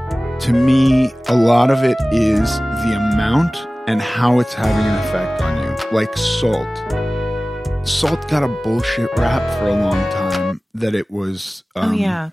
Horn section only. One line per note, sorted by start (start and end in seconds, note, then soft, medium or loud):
4.63 5.35 A2 medium
4.63 5.35 G#3 medium
4.63 5.35 C#4 loud
5.39 5.69 C#3 medium
5.39 5.69 A3 medium
5.39 5.69 F#4 medium
9.16 9.88 B2 medium
9.16 9.88 D#3 loud
9.16 9.88 G#3 medium
9.92 10.22 D#3 medium
9.92 10.22 B3 medium
9.92 10.22 F#4 medium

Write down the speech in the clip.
to me, a lot of it is the amount and how it's having an effect on you. Like salt. Salt got a bullshit rap for a long time that it was, um, oh yeah,